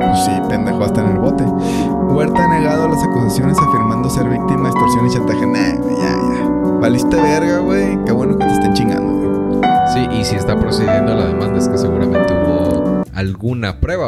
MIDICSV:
0, 0, Header, 1, 2, 480
1, 0, Start_track
1, 0, Tempo, 809717
1, 28, Time_signature, 12, 3, 24, 8
1, 508, Tempo, 768246
1, 1468, Tempo, 806452
1, 5308, Tempo, 826446
1, 6748, Tempo, 873362
1, 7688, End_track
2, 0, Start_track
2, 0, Title_t, "Grand piano"
2, 0, Program_c, 0, 0
2, 0, Control_c, 0, 64, 127
2, 5, Note_on_c, 0, 78, 71
2, 23, Note_on_c, 0, 42, 48
2, 39, Control_c, 0, 64, 0
2, 139, Control_c, 0, 64, 127
2, 155, Note_on_c, 0, 49, 36
2, 261, Note_on_c, 0, 58, 36
2, 346, Note_off_c, 0, 49, 0
2, 391, Note_on_c, 0, 54, 35
2, 456, Note_off_c, 0, 58, 0
2, 511, Note_on_c, 0, 55, 33
2, 581, Note_off_c, 0, 54, 0
2, 622, Note_on_c, 0, 54, 39
2, 630, Note_off_c, 0, 55, 0
2, 757, Note_on_c, 0, 49, 40
2, 814, Note_off_c, 0, 54, 0
2, 870, Note_on_c, 0, 54, 39
2, 939, Note_off_c, 0, 49, 0
2, 982, Note_on_c, 0, 58, 40
2, 1054, Note_off_c, 0, 54, 0
2, 1097, Note_on_c, 0, 49, 35
2, 1171, Note_off_c, 0, 58, 0
2, 1220, Note_on_c, 0, 54, 38
2, 1293, Note_off_c, 0, 49, 0
2, 1343, Note_on_c, 0, 58, 39
2, 1418, Note_off_c, 0, 54, 0
2, 1440, Note_off_c, 0, 42, 0
2, 1443, Note_on_c, 0, 82, 80
2, 1456, Note_off_c, 0, 78, 0
2, 1466, Note_on_c, 0, 42, 42
2, 1540, Note_off_c, 0, 58, 0
2, 1582, Note_on_c, 0, 49, 38
2, 1699, Note_on_c, 0, 58, 41
2, 1777, Note_off_c, 0, 49, 0
2, 1832, Note_on_c, 0, 54, 39
2, 1896, Note_off_c, 0, 58, 0
2, 1946, Note_on_c, 0, 55, 32
2, 2023, Note_off_c, 0, 54, 0
2, 2068, Note_off_c, 0, 55, 0
2, 2081, Note_on_c, 0, 54, 40
2, 2175, Note_on_c, 0, 85, 94
2, 2177, Note_off_c, 0, 82, 0
2, 2199, Note_on_c, 0, 49, 44
2, 2266, Note_off_c, 0, 54, 0
2, 2313, Note_on_c, 0, 54, 39
2, 2383, Note_off_c, 0, 49, 0
2, 2427, Note_on_c, 0, 58, 40
2, 2499, Note_off_c, 0, 54, 0
2, 2543, Note_on_c, 0, 49, 40
2, 2615, Note_off_c, 0, 58, 0
2, 2660, Note_on_c, 0, 54, 44
2, 2735, Note_off_c, 0, 49, 0
2, 2782, Note_on_c, 0, 58, 39
2, 2854, Note_off_c, 0, 54, 0
2, 2876, Note_on_c, 0, 83, 84
2, 2879, Note_off_c, 0, 42, 0
2, 2897, Note_off_c, 0, 85, 0
2, 2900, Note_on_c, 0, 47, 53
2, 2903, Note_off_c, 0, 58, 0
2, 2913, Control_c, 0, 64, 0
2, 3016, Control_c, 0, 64, 127
2, 3018, Note_on_c, 0, 54, 40
2, 3135, Note_on_c, 0, 62, 40
2, 3211, Note_off_c, 0, 54, 0
2, 3255, Note_on_c, 0, 59, 37
2, 3327, Note_off_c, 0, 62, 0
2, 3375, Note_on_c, 0, 61, 35
2, 3444, Note_off_c, 0, 59, 0
2, 3493, Note_off_c, 0, 61, 0
2, 3501, Note_on_c, 0, 59, 38
2, 3608, Note_on_c, 0, 54, 42
2, 3689, Note_off_c, 0, 59, 0
2, 3728, Note_on_c, 0, 59, 45
2, 3804, Note_off_c, 0, 54, 0
2, 3852, Note_on_c, 0, 62, 42
2, 3926, Note_off_c, 0, 59, 0
2, 3985, Note_on_c, 0, 54, 41
2, 4050, Note_off_c, 0, 62, 0
2, 4090, Note_on_c, 0, 59, 39
2, 4177, Note_off_c, 0, 54, 0
2, 4218, Note_on_c, 0, 62, 41
2, 4290, Note_off_c, 0, 59, 0
2, 4317, Note_on_c, 0, 81, 87
2, 4319, Note_off_c, 0, 47, 0
2, 4331, Note_off_c, 0, 83, 0
2, 4335, Note_on_c, 0, 43, 51
2, 4342, Note_off_c, 0, 62, 0
2, 4354, Control_c, 0, 64, 0
2, 4455, Control_c, 0, 64, 127
2, 4460, Note_on_c, 0, 50, 40
2, 4576, Note_on_c, 0, 59, 44
2, 4658, Note_off_c, 0, 50, 0
2, 4694, Note_on_c, 0, 55, 41
2, 4777, Note_off_c, 0, 59, 0
2, 4827, Note_on_c, 0, 57, 34
2, 4896, Note_off_c, 0, 55, 0
2, 4943, Note_on_c, 0, 55, 39
2, 4949, Note_off_c, 0, 57, 0
2, 5046, Note_on_c, 0, 79, 79
2, 5056, Note_off_c, 0, 81, 0
2, 5073, Note_on_c, 0, 50, 43
2, 5137, Note_off_c, 0, 55, 0
2, 5189, Note_on_c, 0, 55, 40
2, 5260, Note_off_c, 0, 50, 0
2, 5310, Note_on_c, 0, 59, 40
2, 5376, Note_off_c, 0, 55, 0
2, 5420, Note_on_c, 0, 50, 39
2, 5495, Note_off_c, 0, 59, 0
2, 5529, Note_off_c, 0, 79, 0
2, 5532, Note_on_c, 0, 55, 42
2, 5611, Note_off_c, 0, 50, 0
2, 5664, Note_on_c, 0, 59, 38
2, 5728, Note_off_c, 0, 55, 0
2, 5752, Note_off_c, 0, 43, 0
2, 5763, Note_on_c, 0, 78, 97
2, 5776, Note_on_c, 0, 40, 52
2, 5782, Note_off_c, 0, 59, 0
2, 5789, Control_c, 0, 64, 0
2, 5876, Control_c, 0, 64, 127
2, 5906, Note_on_c, 0, 47, 42
2, 6023, Note_on_c, 0, 59, 39
2, 6095, Note_off_c, 0, 47, 0
2, 6147, Note_on_c, 0, 55, 38
2, 6215, Note_off_c, 0, 59, 0
2, 6266, Note_on_c, 0, 57, 35
2, 6339, Note_off_c, 0, 55, 0
2, 6386, Note_off_c, 0, 57, 0
2, 6389, Note_on_c, 0, 55, 37
2, 6488, Note_on_c, 0, 76, 73
2, 6498, Note_off_c, 0, 78, 0
2, 6509, Note_on_c, 0, 47, 42
2, 6580, Note_off_c, 0, 55, 0
2, 6629, Note_on_c, 0, 55, 40
2, 6699, Note_off_c, 0, 47, 0
2, 6744, Note_on_c, 0, 59, 41
2, 6815, Note_off_c, 0, 55, 0
2, 6865, Note_on_c, 0, 47, 37
2, 6928, Note_off_c, 0, 59, 0
2, 6973, Note_on_c, 0, 55, 37
2, 7050, Note_off_c, 0, 47, 0
2, 7093, Note_on_c, 0, 59, 40
2, 7166, Note_off_c, 0, 55, 0
2, 7192, Note_off_c, 0, 40, 0
2, 7200, Note_on_c, 0, 74, 72
2, 7207, Note_off_c, 0, 76, 0
2, 7215, Note_off_c, 0, 59, 0
2, 7216, Note_on_c, 0, 42, 52
2, 7226, Control_c, 0, 64, 0
2, 7316, Control_c, 0, 64, 127
2, 7348, Note_on_c, 0, 50, 38
2, 7469, Note_on_c, 0, 59, 39
2, 7538, Note_off_c, 0, 50, 0
2, 7588, Note_on_c, 0, 54, 41
2, 7661, Note_off_c, 0, 59, 0
2, 7688, Note_off_c, 0, 42, 0
2, 7688, Note_off_c, 0, 54, 0
2, 7688, Note_off_c, 0, 74, 0
2, 7688, End_track
0, 0, End_of_file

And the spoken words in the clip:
Pues sí, pendejo, hasta en el bote. Huerta ha negado las acusaciones afirmando ser víctima de extorsión y chantaje. Nah, güey, ya, ya. Valiste verga, güey. Qué bueno que te estén chingando, güey. Sí, y si está procediendo la demanda es que seguramente hubo alguna prueba.